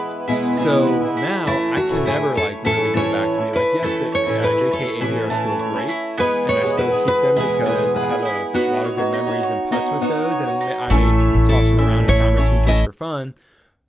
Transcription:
Already playing: steel-string acoustic guitar E3 G#3 B3 E4, mandolin B3 E4 G#5, nylon-string guitar G#4
0.00 mandolin B4
0.28 steel-string acoustic guitar E2 B2 E3 G#3 B3 E4, mandolin E4
0.57 steel-string acoustic guitar E2 B2 E3 G#3 B3 E4, mandolin G#5
0.87 mandolin B4
1.02 steel-string acoustic guitar E3 G#3 B3 E4
1.17 mandolin E4
1.45 steel-string acoustic guitar E3 A3 C#4 E4, mandolin A3 A5, nylon-string guitar E4
1.76 nylon-string guitar F#4, mandolin C#5
1.90 steel-string acoustic guitar A2 E3 A3 C#4 E4
2.06 mandolin E4, nylon-string guitar G#4
2.19 steel-string acoustic guitar A3 C#4 E4
2.35 nylon-string guitar A4, mandolin C#5
2.64 steel-string acoustic guitar A2 E3 A3 C#4 E4, mandolin E4, nylon-string guitar A4
2.93 steel-string acoustic guitar A2 E3 A3 C#4 E4, nylon-string guitar C#5, mandolin A5
3.24 mandolin C#5
3.38 steel-string acoustic guitar A3 C#4 E4
3.53 mandolin E4, nylon-string guitar B4
3.82 steel-string acoustic guitar E3 A3 C#4 E4, mandolin A3 A5
3.86 nylon-string guitar A4
4.12 mandolin C#5, nylon-string guitar C#5
4.26 steel-string acoustic guitar A2 E3 A3 C#4 E4
4.42 mandolin E4, nylon-string guitar B4
4.55 steel-string acoustic guitar A3 C#4 E4
4.71 nylon-string guitar A4, mandolin C#5
5.00 steel-string acoustic guitar A2 E3 A3 C#4 E4, mandolin E4
5.29 steel-string acoustic guitar A2 E3 A3 C#4 E4, mandolin A5
5.59 mandolin C#5
5.74 steel-string acoustic guitar A3 C#4 E4
5.89 mandolin E4
6.18 steel-string acoustic guitar E3 G#3 B3 G#4, mandolin B3 G#5, nylon-string guitar B4
6.48 mandolin B4, nylon-string guitar C#5
6.63 steel-string acoustic guitar E2 B2 E3 G#3 B3 G#4
6.77 mandolin E4, nylon-string guitar B4
6.92 steel-string acoustic guitar E3 G#3 B3 G#4
7.07 mandolin B4, nylon-string guitar B4
7.36 steel-string acoustic guitar E2 B2 E3 G#3 B3 G#4, mandolin E4
7.65 steel-string acoustic guitar E2 B2 E3 G#3 B3 G#4, mandolin G#5
7.96 nylon-string guitar G#4, mandolin B4
8.09 steel-string acoustic guitar E3 G#3 B3 G#4
8.25 mandolin E4
8.53 steel-string acoustic guitar B3 D#4 F#4 C#5, mandolin B3 F#5, nylon-string guitar F#4
8.84 mandolin C#5
8.97 steel-string acoustic guitar B3 D#4 F#4 C#5
9.13 mandolin D#4
9.27 steel-string acoustic guitar D#4 F#4 C#5
9.43 mandolin C#5
9.71 steel-string acoustic guitar B3 D#4 F#4 C#5, mandolin D#4
10.01 steel-string acoustic guitar B3 D#4 F#4 C#5, mandolin F#5
10.31 mandolin C#5
10.45 steel-string acoustic guitar D#4 F#4 C#5
10.60 mandolin D#4
10.90 upright bass A1, steel-string acoustic guitar A2 A3 C#4 E4 A4, mandolin A3 E5
11.20 mandolin C#5
11.34 upright bass A1
11.49 mandolin E4, nylon-string guitar A4
11.78 steel-string acoustic guitar A3 C#4 E4 A4, mandolin E5
12.08 upright bass A1, mandolin E4, nylon-string guitar C#5
12.37 steel-string acoustic guitar A3 C#4 E4 A4, mandolin C#5
12.66 steel-string acoustic guitar A3 C#4 E4 A4, mandolin E4, nylon-string guitar D#5

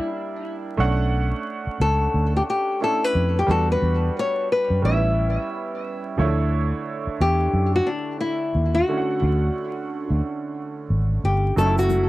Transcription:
Already playing: upright piano G3 A#3 D4 E4
0.77 fingered electric bass B1, upright piano A3 C#4 D4 F#5
1.67 muted fingered electric bass stroke
1.80 fingered electric bass C#2, nylon-string guitar A4
2.14 fingered electric bass D2
2.37 nylon-string guitar G4
2.50 nylon-string guitar G4
2.81 upright piano A3 C#4 D4 E4, nylon-string guitar A4
3.04 nylon-string guitar B4
3.15 fingered electric bass F2
3.39 nylon-string guitar G4
3.47 fingered electric bass E2, upright piano G3 B3 D4 F#4
3.51 nylon-string guitar A4
3.72 nylon-string guitar B4
3.82 fingered electric bass E2
4.19 nylon-string guitar C#5
4.52 nylon-string guitar B4
4.70 fingered electric bass F#2
4.82 fingered electric bass A1, upright piano G3 B3 C#4 D#4, nylon-string guitar E5
4.91 upright piano E4
6.18 fingered electric bass D2, upright piano F3 A3 E4 C#5
6.24 upright piano D3
7.07 muted fingered electric bass stroke
7.21 fingered electric bass E2, nylon-string guitar G4
7.53 fingered electric bass F#2
7.76 nylon-string guitar F#4
7.87 nylon-string guitar D4
8.20 nylon-string guitar E4
8.55 fingered electric bass D#2
8.75 nylon-string guitar F#4
8.89 upright piano D3 A3 C#4 E4
8.97 upright piano F#5
9.22 fingered electric bass D2
10.10 fingered electric bass D2, nylon-string guitar E4
10.90 fingered electric bass G#1
11.24 fingered electric bass G1, nylon-string guitar G4
11.56 fingered electric bass F#1, upright piano F#3 A3 C#4 D#4, nylon-string guitar A4, shaker
11.66 upright piano E4
11.78 nylon-string guitar F#4, shaker
11.90 high conga, shaker

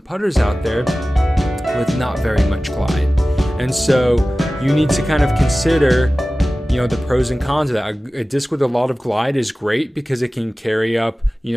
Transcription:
0.36 upright bass D2, grand piano D3 D4 F#4 A4 D5, saxophone section E3 C#4 E4, kick, snare, closed hi-hat
0.64 saxophone section D3 A3 F#4, grand piano D4 F#4 A4 D5, closed hi-hat
0.76 upright bass B1
0.86 upright bass C#2, saxophone section D3 A3 F#4, grand piano D4 F#4 A4 D5 E5, snare, closed hi-hat
1.02 closed hi-hat
1.16 upright bass D2, saxophone section E3 C#4 E4, grand piano D4 F#4 A4 B4 F#5, kick, closed hi-hat
1.37 upright bass E2, saxophone section A2 F#3 D4, grand piano D4 F#4 A4 B4, kick, snare, closed hi-hat
1.64 saxophone section D3 A3 F#4, grand piano D4 F#4 A4 E5, closed hi-hat
1.68 grand piano D5
1.77 upright bass D2
1.87 grand piano D4 F#4 A4 D5, snare, closed hi-hat
2.15 upright bass C#2, grand piano D4 F#4 A4 D5, closed hi-hat
2.36 upright bass D2, grand piano D3 D4 F#4 A4 D5, kick, snare, closed hi-hat
2.67 grand piano D4 F#4 A4 E5, closed hi-hat
2.78 upright bass B1
2.88 upright bass C#2, grand piano D4 F#4 A4 D5, snare, closed hi-hat
3.17 upright bass D2, grand piano D4 F#4 A4 D5 B5, kick, closed hi-hat
3.38 upright bass E2, grand piano D4 F#4 A4 D5 A5, kick, snare, closed hi-hat
3.67 grand piano D4 F#4 A4 E5, closed hi-hat
3.79 upright bass D2, closed hi-hat
3.88 grand piano D4 F#4 A4 D5 F#5, snare, closed hi-hat
4.17 upright bass G1, grand piano G2 D4 G4 B4 D5 G5, kick, closed hi-hat
4.39 saxophone section E3 C#4 E4, snare, closed hi-hat
4.67 saxophone section F#3 D4 F#4, grand piano D4 G4 B4 D5, closed hi-hat
4.79 upright bass B1
4.88 upright bass G1, saxophone section F#3 D4 F#4, grand piano D4 G4 B4 D5, snare, closed hi-hat
5.17 upright bass A1, saxophone section E3 C#4 E4, grand piano D4 G4 B4 C#5 F#5, kick, closed hi-hat
5.39 upright bass B1, saxophone section B2 G3 D4, grand piano D4 G4 B4 D5 E5, kick, snare, closed hi-hat
5.68 saxophone section F#3 D4 F#4, grand piano D4 G4 B4 E5, closed hi-hat
5.79 upright bass C#2
5.89 grand piano D4 G4 B4 D5, snare, closed hi-hat
6.18 upright bass C#2, grand piano D4 G4 B4 D5 E5, closed hi-hat
6.39 upright bass D2, grand piano D3 D4 F#4 A4 D5, kick, snare, closed hi-hat
6.69 grand piano D4 F#4 A4 E5, kick, closed hi-hat
6.80 upright bass B1
6.89 upright bass C#2, grand piano D4 F#4 A4 D5, snare, closed hi-hat
7.18 upright bass D2, grand piano D4 F#4 A4 D5, kick, closed hi-hat
7.40 upright bass E2, grand piano D4 F#4 A4 D5, kick, snare, closed hi-hat
7.56 snare
7.69 grand piano D4 F#4 A4 D5, closed hi-hat
7.80 upright bass D2
7.90 grand piano D4 F#4 A4 D5, snare, closed hi-hat
8.19 upright bass C#2, grand piano D4 F#4 A4 C#5, closed hi-hat

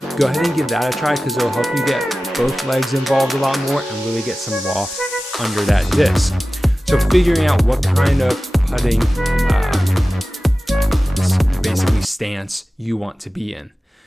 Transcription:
Already playing: wobble bass F#1, ambient pad F#4 A4 C#5 A5, riser
0.10 closed hi-hat, shaker
0.21 wobble bass F#2, open hi-hat
0.34 flute B4, closed hi-hat, shaker
0.45 clap, closed hi-hat, shaker
0.57 closed hi-hat, shaker
0.69 open hi-hat
0.82 closed hi-hat, shaker
0.92 wobble bass F#1, clap, closed hi-hat, shaker
1.05 wobble bass F#1, closed hi-hat, shaker
1.16 open hi-hat
1.29 wobble bass F#1, closed hi-hat, shaker
1.40 clap, closed hi-hat, shaker
1.53 wobble bass E1, flute B4, closed hi-hat, shaker
1.64 open hi-hat
1.77 closed hi-hat, shaker
1.88 wobble bass F#1, clap, closed hi-hat, shaker
2.01 closed hi-hat, shaker
2.12 wobble bass F#2, clap, open hi-hat
2.25 closed hi-hat, shaker
2.35 clap, closed hi-hat, shaker
2.49 closed hi-hat, shaker
2.59 clap, open hi-hat
2.72 closed hi-hat, shaker
2.83 clap, closed hi-hat, shaker
2.96 closed hi-hat, shaker
3.07 wobble bass G#1, flute C#5, clap, open hi-hat
3.20 closed hi-hat, shaker
3.30 wobble bass F#1, clap, closed hi-hat, shaker
3.43 closed hi-hat, shaker
3.54 wobble bass F#2, clap, open hi-hat
3.67 closed hi-hat, shaker
4.50 flute C#5
4.63 flute C#5
4.97 flute B4
5.11 flute B4
5.34 snare
5.45 snare
5.58 snare
5.68 wobble bass F#1, kick, closed hi-hat, crash, sub drop, shaker
5.82 closed hi-hat, shaker
5.92 wobble bass F#2, snare, open hi-hat
6.06 closed hi-hat, shaker
6.16 kick, snare, closed hi-hat, shaker
6.30 closed hi-hat, shaker
6.40 open hi-hat
6.53 closed hi-hat, shaker
6.63 kick, closed hi-hat, shaker
6.77 shaker
6.88 wobble bass G#1, flute C#5, open hi-hat
7.00 closed hi-hat, shaker
7.11 wobble bass F#1, kick, snare, closed hi-hat, shaker
7.25 closed hi-hat, shaker
7.35 wobble bass F#2, open hi-hat
7.48 closed hi-hat, shaker
7.59 wobble bass F#1, kick, closed hi-hat, shaker
7.72 closed hi-hat, shaker
7.83 wobble bass F#2, open hi-hat
7.96 flute B4, closed hi-hat, shaker
8.06 kick, snare, closed hi-hat, shaker
8.20 closed hi-hat, shaker
8.30 snare, open hi-hat
8.44 closed hi-hat, shaker
8.54 wobble bass F#1, kick, closed hi-hat, shaker
8.67 wobble bass F#1, closed hi-hat, shaker
8.78 open hi-hat
8.91 wobble bass F#1, closed hi-hat, shaker
9.02 kick, snare, closed hi-hat, shaker
9.15 wobble bass E1, flute B4, closed hi-hat, shaker
9.26 open hi-hat
9.39 closed hi-hat, shaker
9.50 wobble bass F#1, kick, closed hi-hat, shaker
9.62 closed hi-hat, shaker
9.73 wobble bass F#2, snare, open hi-hat
9.87 closed hi-hat, shaker
9.97 kick, snare, closed hi-hat, shaker
10.10 closed hi-hat, shaker
10.21 open hi-hat
10.34 closed hi-hat, shaker
10.44 kick, closed hi-hat, shaker
10.59 shaker
10.69 wobble bass G#1, flute C#5, open hi-hat
10.82 closed hi-hat, shaker
10.92 wobble bass F#1, kick, snare, closed hi-hat, shaker
11.06 closed hi-hat, shaker
11.16 wobble bass F#2, open hi-hat
11.29 closed hi-hat, shaker
11.40 wobble bass F#1, kick, closed hi-hat, shaker
11.53 closed hi-hat, shaker
11.64 wobble bass F#2, open hi-hat
11.77 closed hi-hat, shaker
11.88 kick, snare, closed hi-hat, shaker
12.01 closed hi-hat, shaker

